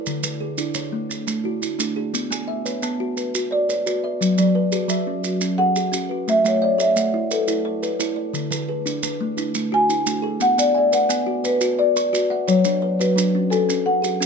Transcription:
Already playing: A4 D5
0.06 D3, maracas
0.23 D3 B4, maracas
0.40 G#4
0.58 D4 E4, maracas
0.74 D3 C#5, maracas
0.92 A3
1.10 D4, maracas
1.27 A3, maracas
1.44 E4 F#4
1.62 E4, maracas
1.79 A3 D4, maracas
1.96 D4 G#4
2.14 B3, maracas
2.30 B3 G#5, maracas
2.48 E5
2.66 B4 C#5, maracas
2.82 B3 A5, maracas
3.00 F#4
3.17 B4, maracas
3.35 F#4, maracas
3.51 C#5 D5
3.69 B4 C#5, maracas
3.86 F#4 B4, maracas
4.04 B4 E5
4.21 F#3, maracas
4.38 F#3 D5, maracas
4.55 B4
4.72 F#4 G#4, maracas
4.88 F#3 E5, maracas
5.07 C#4
5.24 F#4, maracas
5.41 C#4, maracas
5.58 G#4 A4 F#5
5.76 F#4 G#4, maracas
5.92 C#4 F#4, maracas
6.09 F#4 B4
6.28 A3 E5, maracas
6.44 A3 C#5 F#5, maracas
6.62 C#5 D5 F#5
6.78 A4 E5, maracas
6.96 A3 F#5, maracas
7.14 E4
7.31 A4 B4, maracas
7.48 E4, maracas
7.65 C#5
7.83 A4 B4, maracas
7.99 E4 A4, maracas
8.16 D5
8.33 D3, maracas
8.51 D3 B4, maracas
8.69 G#4 B4
8.86 D4, maracas
9.03 D3 B4, maracas
9.21 A3
9.37 D4 E4, maracas
9.55 A3, maracas
9.72 F#4 G#5
9.89 D4 E4, maracas
10.06 A3 D4, maracas
10.22 G#4 A4
10.40 B3 F#5, maracas
10.58 B3 D5 G#5, maracas
10.75 D5 E5 G#5
10.92 B4 F#5, maracas
11.09 B3 G#5, maracas
11.27 F#4
11.44 B4 C#5, maracas
11.61 F#4, maracas
11.79 D5
11.96 B4 C#6, maracas
12.13 F#4 B4, maracas
12.30 E5 F#5
12.48 F#3 C#5, maracas
12.65 F#3 D4, maracas
12.82 B4 D5
12.99 F#4 B4, maracas
13.16 F#3 D4, maracas
13.35 C#4
13.50 F#4 A4 G#5, maracas
13.69 C#4, maracas
13.85 A4 F#5
14.02 F#4 G#4, maracas
14.20 C#4 F#4, maracas

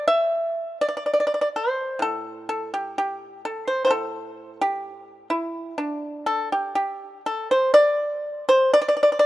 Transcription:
Already playing: G3
0.08 E5
0.81 D5
0.89 D5
0.97 D5
1.06 D5
1.14 D5
1.20 D5
1.27 D5
1.34 D5
1.41 D5
1.56 C5
1.99 A2 A4
2.49 A4
2.74 G4
2.98 G4
3.45 A4
3.68 C5
3.85 A2 C5
3.91 A4
4.61 G4
5.30 E4
5.78 D4
6.26 A4
6.52 G4
6.75 G4
7.26 A4
7.51 C5
7.74 D5
8.49 C5
8.73 D5
8.82 D5
8.88 D5
8.97 D5
9.03 D5
9.12 D5
9.19 D5

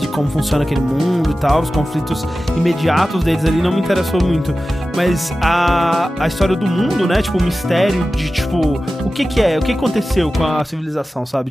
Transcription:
Already playing: G#2 C4 D#4 G#4 C5 D#5 G#5 D#6
0.02 G#2, snare, tambourine, shaker
0.14 G3, closed hi-hat, shaker
0.26 G#1, muted clean electric guitar stroke, open hi-hat
0.39 G#1 G#3, closed hi-hat, shaker
0.51 A#1 A#2 C4 D4 F4 G#4 A#4 F5 D6, kick, closed hi-hat, shaker
0.63 closed hi-hat, shaker
0.75 A#3, kick, closed hi-hat, shaker
0.88 A#1, muted clean electric guitar stroke, closed hi-hat, shaker
1.00 F4 A#4, snare, tambourine, shaker
1.12 closed hi-hat, shaker
1.24 D2 G#3 C5 F5, kick, closed hi-hat, shaker
1.37 closed hi-hat, shaker
1.49 B1 B2 D#4 F#4 A4 B4 F#5 A5 D#6, kick, closed hi-hat, shaker
1.62 closed hi-hat, shaker
1.74 F#3 D#4 F#4 A4 B4, kick, closed hi-hat, shaker
1.86 closed hi-hat, shaker
1.98 B1, high tom, shaker
2.11 A3, mid tom, shaker
2.23 D#2, muted clean electric guitar stroke, mid tom, shaker
2.35 B3, floor tom, shaker
2.47 E2 E3 B3 E4 G#4 B4 E5 G#5 E6, kick, crash, shaker
2.60 muted clean electric guitar stroke, shaker
2.72 B3 C#4 E4 G#4, closed hi-hat, shaker
2.85 F#2 B3 E4 G#4 B4, shaker
2.97 E4 G#4 B4, snare, closed hi-hat, tambourine, shaker
3.10 G#3, shaker
3.21 G#2, muted clean electric guitar stroke, kick, closed hi-hat, shaker
3.34 B3, closed hi-hat, shaker
3.46 G#3 B3 E4 G#4, kick, closed hi-hat, shaker
3.58 E2 B3 D4 F#4, muted clean electric guitar stroke, shaker
3.71 E3 B3 E4 G#4 B4 E5, closed hi-hat
3.83 B3 E4 G#4, shaker
3.95 E2 E4 G#4 B4, muted clean electric guitar stroke, snare, closed hi-hat, tambourine, shaker
4.08 B3, shaker
4.20 C#2 C#3 C#4 E4 G#4 B4 C#5 E5 C#6, kick, closed hi-hat
4.34 shaker
4.45 C#2, closed hi-hat, shaker
4.57 muted clean electric guitar stroke, shaker
4.69 C#2 C#4, kick, closed hi-hat, shaker
4.82 B3, shaker
4.94 snare, closed hi-hat, tambourine, shaker
5.06 B1 G#3, shaker
5.18 muted clean electric guitar stroke, closed hi-hat, shaker
5.31 C#2 B3, closed hi-hat, shaker
5.43 G#3, kick, closed hi-hat, shaker
5.55 muted clean electric guitar stroke, shaker
5.67 C#2 C#4 E4 G#4 B4 C#5, kick, closed hi-hat
5.80 B3, shaker
5.92 muted clean electric guitar stroke, snare, closed hi-hat, tambourine, shaker
6.04 B3, shaker
6.17 A1 C#4, closed hi-hat
6.30 shaker
6.41 B1 B2 B3 D4 F#4 B4 D5 F#5 D6, kick, closed hi-hat, shaker
6.53 muted clean electric guitar stroke, shaker
6.66 B3 C#4 E4 G#4, closed hi-hat, shaker
6.78 C#2 G#3 D4 F#4 B4, shaker
6.90 D4 F#4 B4, snare, closed hi-hat, tambourine, shaker
7.03 F#3, shaker
7.15 D2, muted clean electric guitar stroke, kick, closed hi-hat, shaker
7.27 G#3, closed hi-hat, shaker
7.40 F#3 C#4 E4 G#4, kick, closed hi-hat, shaker
7.52 B1 B3 D4 F#4, muted clean electric guitar stroke, shaker
7.64 B2 B3 D4 F#4 B4 E5, closed hi-hat
7.76 G#3 C#4 E4 G#4, shaker
7.88 B1 D4 F#4 B4, muted clean electric guitar stroke, snare, closed hi-hat, tambourine, shaker
8.01 G#3, shaker
8.13 A1 B3, kick, closed hi-hat
8.27 shaker
8.38 C2 C3 C4 E4 G4 C5 E5 G5 E6, kick, closed hi-hat, shaker
8.50 muted clean electric guitar stroke, shaker
8.63 C2 C4, kick, closed hi-hat, shaker
8.75 B3, shaker
8.87 snare, closed hi-hat, tambourine, shaker
8.99 C2 G3, shaker
9.12 muted clean electric guitar stroke, closed hi-hat, shaker
9.24 B1 B3, closed hi-hat, shaker
9.37 G3, kick, closed hi-hat, shaker
9.49 muted clean electric guitar stroke, shaker
9.61 C2 C4 E4 G4 C5 E5, kick, closed hi-hat, shaker
9.73 B3, shaker
9.85 muted clean electric guitar stroke, snare, closed hi-hat, tambourine, shaker
9.98 B3, shaker
10.10 D2 C4, kick, open hi-hat, shaker
10.23 shaker
10.34 E2 E3 B3 E4 G#4 B4 D#5 G#5, kick, closed hi-hat, shaker
10.41 E5
10.47 muted clean electric guitar stroke, shaker

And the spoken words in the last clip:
de como funciona aquele mundo e tal, os conflitos imediatos deles ali não me interessou muito. Mas a, a história do mundo, né? Tipo, o mistério de, tipo, o que que é? O que aconteceu com a civilização, sabe?